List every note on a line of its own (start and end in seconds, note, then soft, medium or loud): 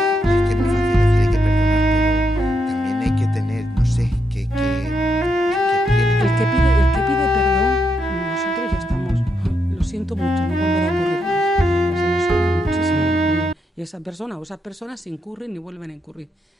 0.00 1.26 D#4 medium
0.00 0.61 F4 medium
0.00 0.22 G4 loud
0.00 0.11 C5 soft
0.00 0.31 D#5 soft
0.24 0.82 G1 medium
0.24 0.57 F4 medium
0.60 1.26 C4 medium
0.60 1.25 F4 medium
0.94 1.23 G#1 medium
1.25 1.35 F4 medium
1.30 2.45 G#1 medium
1.30 2.41 D#4 loud
2.36 4.08 F4 medium
2.40 3.44 C4 medium
3.06 3.64 G#1 medium
3.77 4.06 A#1 medium
4.12 5.27 A#1 medium
4.52 4.83 C#4 medium
4.87 5.23 D#4 loud
5.21 5.56 F4 loud
5.55 5.88 G4 loud
5.88 6.45 A#1 medium
5.88 6.25 G#4 medium
6.23 6.96 E4 loud
6.58 6.87 C2 medium
6.94 8.10 C2 medium
6.94 8.01 G4 loud
8.01 9.05 E4 medium
8.72 8.88 E3 medium
8.90 9.06 C3 medium
9.09 9.25 A#2 medium
9.27 9.43 G2 medium
9.45 9.74 F2 medium
9.80 10.96 F2 medium
10.18 10.50 C4 medium
10.53 10.91 D#4 medium
10.90 11.24 F4 loud
11.25 11.62 G4 medium
11.58 12.16 F2 medium
11.58 11.95 F4 loud
11.95 12.62 F4 medium
12.29 12.58 F2 medium
12.29 13.53 G#4 medium
12.65 13.53 F2 medium
12.65 13.53 D#4 medium